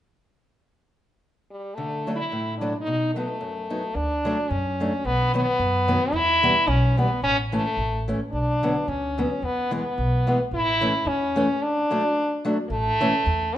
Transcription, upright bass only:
3.95 D2
4.50 F#2
5.05 B1
5.59 F#2
6.13 E2
6.67 B1
7.22 A1
7.77 A1
8.33 B1
8.88 D2
9.42 E2
9.98 B1
10.51 A1
11.05 E2
12.70 A1
13.26 E2

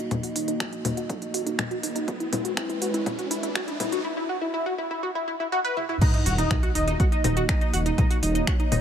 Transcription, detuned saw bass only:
0.36 D#1
0.85 D#1
1.34 D#1
1.83 D#1
2.32 D#1
2.82 D#1
3.31 D#1
3.80 D#1
6.26 D#1
6.75 D#1
7.24 D#1
7.73 D#1
8.23 D#1
8.72 D#1

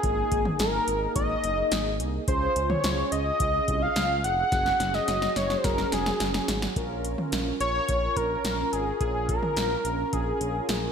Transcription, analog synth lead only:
Already playing: G#4
0.60 A#4
1.16 D#5
2.28 C5
2.70 C#5
3.12 D#5
3.82 F5
4.24 F#5
4.94 D#5
5.36 C#5
5.57 C5
5.64 A#4
5.92 G#4
7.60 C#5
8.17 A#4
8.73 G#4
9.01 G#4
9.29 A#4
10.13 G#4

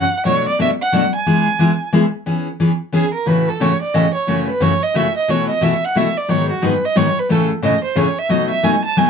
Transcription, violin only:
Already playing: F#5
0.27 C#5
0.48 D5
0.61 E5
0.81 F#5
1.16 G#5
2.95 G#4
3.14 A#4
3.27 B4
3.49 A4
3.62 C#5
3.82 D5
3.93 D#5
4.14 C#5
4.50 B4
4.62 C#5
4.83 D#5
4.96 E5
5.17 D#5
5.30 C#5
5.50 D#5
5.63 E5
5.84 F#5
5.97 E5
6.17 D5
6.30 C#5
6.50 F#4
6.64 B4
6.85 D#5
6.97 C#5
7.19 B4
7.31 A4
7.64 D#5
7.84 C5
7.98 C#5
8.19 E5
8.30 D#5
8.51 E5
8.64 G#5
8.85 A5
8.98 G#5

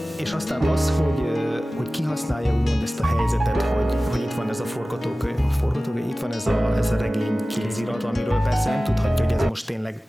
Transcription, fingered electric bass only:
0.62 D#2
1.20 muted fingered electric bass stroke
2.30 muted fingered electric bass stroke
2.45 C#2
3.03 D#2
3.18 A#1
3.55 B1
4.13 muted fingered electric bass stroke
5.23 muted fingered electric bass stroke
5.38 C#2
6.48 A1
7.06 muted fingered electric bass stroke
8.15 muted fingered electric bass stroke
8.31 G#1
8.89 A1
9.04 E1
9.41 F#1

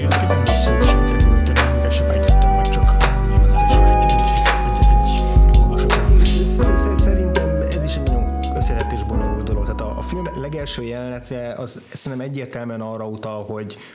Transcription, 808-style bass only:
Already playing: F#2
0.48 B1
0.84 G1
1.20 D2
2.29 G1
2.83 G1
3.01 G1
3.37 G1
3.74 G#1
4.82 G#1
5.36 G#1
6.09 G#1
6.27 G#1
6.63 C#2
6.99 C#2
8.07 C#2
8.61 C#2
8.80 C#2
9.16 B1
9.52 B1
10.60 B1
10.96 C#2
11.14 F#2
12.05 B1

